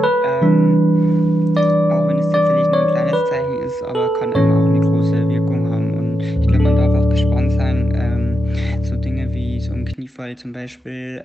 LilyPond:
<<
  \new Staff \with { instrumentName = "Tine electric piano" } { \time 4/4 \key d \major \tempo 4 = 71 b'2 d''4 d''8 cis''8 | b'4 a'8 cis''2 r8 | r1 | }
  \new Staff \with { instrumentName = "Tine electric piano" } { \clef bass \time 4/4 \key d \major r8 <e g d'>8 r2. | r4. <a, e cis'>2~ <a, e cis'>8 | <d, a, fis d' a' d''>1 | }
>>